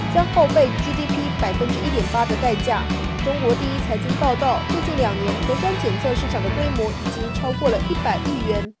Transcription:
Already playing: A2 E3 A3 C#4 E4 G#4 G#5
0.03 A1
0.18 A1 A2 E3 A3 C#4 E4 F#4 F#5, kick, crash
0.33 A1 F#4 F#5, kick
0.43 E4 E5
0.49 A1, snare, crash
0.63 A2 E3 A3
0.73 D#4 D#5
0.77 E1 E2 B2 E3 G#3 B3 E4 E5, kick, crash
0.93 E1, kick
1.09 E1, snare, crash
1.24 E1
1.37 E1 E3 G#3 B3 E4, kick, crash
1.54 E1, kick
1.69 E1, snare, crash
1.84 C#2 E2 B2 E3 D#4 D#5, snare
1.98 D2 D3 A3 D4 F#4, kick, crash
2.02 D5
2.15 D2
2.29 D2 D3 A3 D4, snare, crash
2.33 E4 E5
2.44 D2 F#4, kick
2.49 F#5
2.58 F#2 D3 A3 D4, kick, crash
2.75 D2
2.89 D2 D3 A3 D4, snare, crash
3.04 D2, kick
3.18 A1 A2 E3 A3 C#4 E4, kick, crash
3.23 E5
3.34 A1 D#4 D#5
3.48 A1 A2 E3 A3 C#4 C#5, snare, crash
3.64 A1, kick
3.78 C#2 A2 E3 A3, kick, crash
3.93 A1
4.09 A1 A2 E3 A3, snare, crash
4.23 E1 E3 G#3 B3 E4 B4, kick
4.27 B3
4.39 E1 E2 B2 E3 E4 E5, crash
4.55 E1
4.69 E1 E2 B2 E3 E4 E5, snare, crash
4.83 E1 D#4 C#5 D#5, kick
4.93 E4 E5
4.98 A1 E2 B2 E3 E5, kick, crash
5.03 E4
5.13 E1
5.28 E1 E2 B2 E3, snare, crash
5.41 A1 A2 E3 A3 C#4 E4, kick, crash
5.57 A1 A2 E3 A3 A4 A5, snare
5.71 A1 G#4 G#5
5.87 A1 A2 E3 A3, high tom
6.01 A1 A4, high tom
6.05 A5
6.17 C#2 A2 E3 A3, kick, mid tom
6.32 A1
6.47 A1 A2 E3 A3, floor tom
6.61 A1 E4 E5, floor tom
6.76 E1 E2 B2 E3, kick, crash
6.91 E1, open hi-hat
7.05 E1 E2 B2 G5, snare, open hi-hat
7.21 E1 E5, kick, open hi-hat
7.35 E1 E2 B2 D5, kick, open hi-hat
7.51 E1 B4, open hi-hat
7.65 B1 E2 B2, snare, open hi-hat
7.70 G4
7.80 B1 E4, kick, open hi-hat
7.95 E1 E2 B2 E3 D4, kick, open hi-hat
8.10 E1 E4, open hi-hat
8.25 E1 E2 B2, snare, open hi-hat
8.40 E2, kick, open hi-hat
8.54 E1 E2 B2, kick, open hi-hat

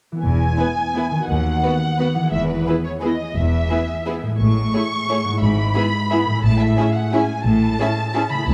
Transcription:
0.12 E3 B3
0.16 E4 B4
0.23 E1 E2 G#5
0.58 B3 E4 B4
0.96 B3 E4 B4
1.11 D#3
1.16 B3
1.20 F#4
1.24 B4
1.30 D#2 F#5
1.63 B3 F#4 B4
1.99 B3 F#4 B4
2.15 E3
2.19 B3
2.24 G#4
2.28 B4
2.33 E1 E2 E5
2.48 B4
2.68 B3 E4 G#4 B4
2.84 C#5
3.01 B3 E4 G#4 B4 D#5
3.36 E1 E2 E5
3.70 B3 E4 G#4 B4
4.06 B3 E4 G#4 B4
4.22 A2
4.27 G#3
4.31 E4
4.36 C#5
4.40 A1 A2 C#6
4.73 A3 E4 G#4 C#5
5.09 A3 E4 G#4 C#5
5.24 G#2
5.28 G#3
5.33 E4
5.37 E5
5.42 G#1 G#2 B5
5.74 B3 E4 G#4 E5
6.10 B3 E4 G#4 E5
6.26 A2
6.30 G#3
6.34 E4
6.39 C#5
6.44 A1 A2 A5
6.60 E5
6.77 C#4 E4 G#4 E5
6.95 F#5
7.12 C#4 E4 G#4 E5 G#5
7.45 A1 A2 A5
7.80 C#4 E4 G#4 E5
8.14 C#4 E4 G#4 E5
8.29 C#3 B5
8.34 A3
8.38 E4
8.43 C#5
8.48 C#2 A5

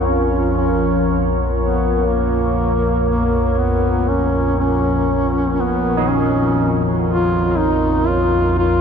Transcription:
Already playing: A#1 F2 F3 F4 A#4 C#5
0.08 C#4
0.57 C#4
1.58 B3
2.08 A#3
3.09 A#3
3.58 B3
4.08 C#4
4.59 C#4
5.60 B3
5.97 D#4
6.09 C#4
7.09 F4
7.58 D#4
8.08 F4
8.59 F4

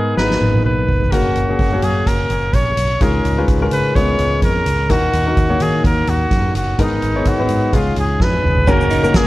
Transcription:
Already playing: G#2 D#3 B3 D#4 G#4 A#4
0.17 G#1 A#3 D#4 G#4 B4 A#5, snare
0.23 B3
0.31 snare
0.41 G#1, high tom
0.54 high tom
0.64 B1 B4
0.88 F1, floor tom
1.02 floor tom
1.12 F#1 C#3 A#3 C#4 F#4 A#4, kick, closed hi-hat
1.35 F#1, closed hi-hat
1.49 A#3 C#4 F#4 G#4
1.59 F#1, kick, closed hi-hat
1.73 A#3 C#4 F#4 C#5
1.82 F#2 G#4, closed hi-hat
2.07 F#1 A#4, kick, closed hi-hat
2.30 F#1, closed hi-hat
2.53 A#1 C#5, kick, closed hi-hat
2.77 B1, closed hi-hat
3.01 C#2 G#2 G#3 C#4 F4 G#4 A#4, kick, closed hi-hat
3.24 C#2, closed hi-hat
3.38 G#3 C#4 F4 B4
3.48 C#2, kick, closed hi-hat
3.61 G#3 C#4 F4 A#4
3.71 C#3 B4, closed hi-hat
3.95 C#2 G#3 B3 C#4 F4 C#5, kick, closed hi-hat
4.19 C#2, closed hi-hat
4.42 F2 A#4, kick, closed hi-hat
4.66 C#2, closed hi-hat
4.89 D#2 A#2 A#3 D#4 F#4 A#4, kick, closed hi-hat
5.13 D#2, closed hi-hat
5.26 A#3 D#4 F#4 A#4
5.37 D#2, kick, closed hi-hat
5.49 A#3 D#4 F#4 C#5
5.60 D#3 G#4, closed hi-hat
5.84 D#2 A#4, kick, closed hi-hat
6.07 D#2 F#4, closed hi-hat
6.31 F#2, kick, closed hi-hat
6.55 F#1 F#4, closed hi-hat
6.78 G#1 G#2 D#3 B3 D#4 G#4 A#4, kick, closed hi-hat
7.02 G#1, closed hi-hat
7.15 B3 D#4 G#4 C#5
7.25 G#1 F#4, kick, closed hi-hat
7.39 B3 D#4 G#4 B4
7.49 G#2, closed hi-hat
7.73 C#2 G#2 G#3 C#4 F4 G#4, kick, closed hi-hat
7.96 C#2 G#4, closed hi-hat
8.20 F2 B4, kick, snare
8.44 F1, mid tom
8.57 floor tom
8.67 F#1 C#3 A#3 C#4 F#4 A#4, kick, crash, shaker
8.81 shaker
8.90 D#4, closed hi-hat, shaker
9.04 A#3 C#4 F#4 A#4, shaker
9.14 F#1 G#4, kick, snare, closed hi-hat, shaker

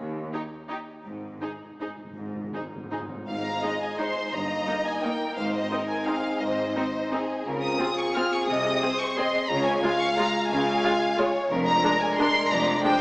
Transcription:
0.00 D#2
0.33 D#4 G4 C#5
0.69 D#4 G4 C#5
1.05 G#1 G#2
1.13 G#2
1.22 G#2
1.30 G#2
1.38 G#2 D#4 C5
1.42 G#4
1.47 G#2
1.55 G#2
1.63 G#2
1.71 G#2
1.80 G#2 D#4 G#4 C5
1.87 G#2
1.96 G#2
2.04 G#2
2.11 G#2
2.18 G#1 G#2
2.26 G#2
2.35 G#2
2.42 G#2
2.51 G#2 D#4 C5
2.55 G#2 G#4
2.67 G#2
2.75 G#2
2.84 G#2
2.91 G#2 D#4 G#4 C5
3.00 G#2
3.07 G#2
3.14 G#2
3.27 G#1 G#2 G#3 D#4 F5
3.44 A#5
3.63 G#3 D#4 D#5
3.81 G#5
3.98 G#3 D#4 C5 C6
4.32 G1 G2 A#3 D#5 A#5
4.67 A#3 D#4
4.85 G#5
5.02 A#3 D#4 A#4 G5
5.36 G#1 G#2 C4 D#4 C5 F5
5.54 D#5
5.71 C4 D#4 A#4
5.88 G#5
6.05 C4 D#4 G#4 F5
6.40 G#1 G#2 C5 D#5
6.76 C4 D#4 C5
7.12 C4 D#4 G#4
7.45 C#2 C#3 C4 F4 A#4
7.62 D#6
7.79 C4 F4 G#4
7.98 C#6
8.16 C4 F4 F6
8.33 C#6
8.47 C2 C3 G#4 D#5 D#6
8.82 C4 G#4 C5
8.99 C#6
9.16 C4 G#4 D#5 C6
9.49 C#2 C#3 G#3 F4 C#5 A#5
9.64 G#5
9.83 G#3 F4 F5
9.99 C#6
10.16 G#3 F4 A#5
10.48 C#2 C#3 F5 G#5
10.84 G#3 F4
11.18 G#3 F4 C#5
11.50 F1 F2 G#3 D4 A#4
11.66 A#5
11.84 G#3 D4 A#4
12.01 G#5
12.17 G#3 D4 C6
12.51 F1 F2 D5 A#5
12.83 G#3 D4 C5 G5

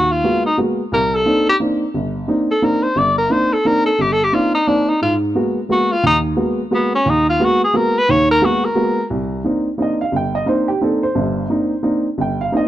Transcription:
Already playing: D#2 F#4
0.12 F4
0.24 G#3 A#3 B3 F#4
0.46 D#4
0.57 G#3 A#3 B3 F#4
0.92 C2 A#4
1.15 A4
1.26 A#3 C4 D4 D#4
1.49 G4
1.60 A#3 C4 D4 D#4
1.94 G1
2.28 A#3 C4 D4 D#4
2.51 A4
2.62 A#3 C4 D4 D#4 A#4
2.83 C5
2.96 G1 D5
3.18 A#4
3.30 A#3 C4 D4 D#4 C5
3.53 A4
3.65 A#3 C4 D4 D#4 A#4
3.86 A4
3.99 G1 G4
4.12 A4
4.24 G4
4.33 A#3 C4 D4 D#4 F4
4.54 D#4
4.67 A#3 C4 D4 D#4
4.89 D#4
5.02 G#2 F4
5.35 G#3 A#3 B3 F#4
5.69 G#3 A#3 B3 F#4
5.92 F4
6.03 D#2 D#4
6.36 G#3 A#3 B3 F#4
6.71 G#3 A#3 B3 F#4
6.95 C#4
7.06 D#2
7.10 D#4
7.30 F4
7.39 G#3 A#3 B3 F#4
7.45 F#4
7.64 G#4
7.74 G#3 A#3 B3 F#4 A#4
7.98 B4
8.08 D#2 D#3 C#5
8.31 A#4
8.41 G#3 A#3 B3 F#4
8.65 A#4
8.75 G#3 A#3 B3 F#4
9.10 C2
9.44 A#3 C4 D4 D#4
9.78 A#3 C4 D4 D#4
9.82 D#5
10.01 F5
10.12 G1 G5
10.35 D#5
10.46 A#3 C4 D4 D#4 C5
10.68 G4
10.81 A#3 C4 D4 D#4 A4
11.03 C5
11.15 G1 G2
11.50 A#3 C4 D4 D#4
11.83 A#3 C4 D4 D#4
12.18 G1 G5
12.41 F5
12.52 A#3 C4 D4 D#4
12.57 D#5

